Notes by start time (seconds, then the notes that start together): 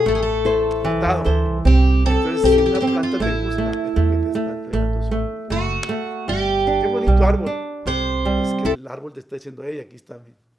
0.06 A1 A3 A4
0.15 G#4
0.22 A4
0.45 E4 A4 C5
0.85 B1 E3
1.05 E2
1.24 D2 E4 A4 C5
1.46 C2
1.65 C2 C4 G4
2.06 C4 A4
2.43 B1 C4 G4
2.52 G4
2.58 G4
2.66 G4
2.75 G4
2.81 C4 G4
2.87 G4
3.03 F4
3.20 A1 A3 E4
3.58 A3
3.96 E2 A3
4.35 A3
4.73 A1 A3
5.11 A3
5.50 F#1 A3 F#4
5.89 A3
6.28 G1 G3 G4
6.67 D4
7.07 B1 G3
7.46 D4
7.86 C2 C3 C5
8.25 G3
8.65 C2 E4 A4